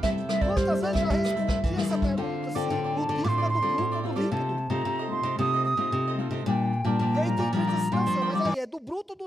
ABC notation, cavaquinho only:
X:1
M:4/4
L:1/16
Q:1/4=112
K:Cmix
V:1 name="Cavaquinho"
[EAce]2 [EAce] [EAce] z [Ace] [EAce] [Ace] [EAce]2 [EAce] [EAce] z [Ace] [EAce] [Ace] | [K:Dm] [FAcd]2 z [Acd] [FAcd] [Acd]2 [Acd] [FAcd] [Acd] z [Acd]2 [Acd] [FAcd] [Acd] | [FAc_e]2 z [Ace] [FAce] [Ace]2 [Ace] [FAce] [Ace] z [Ace]2 [Ace] [FAce] [Ace] | [DBdg]2 z [Bdg] [DBdg] [Bdg]2 [Bdg] [DBdg] [Bdg] z [Bdg]2 [Bdg] [DBdg] [Bdg] |]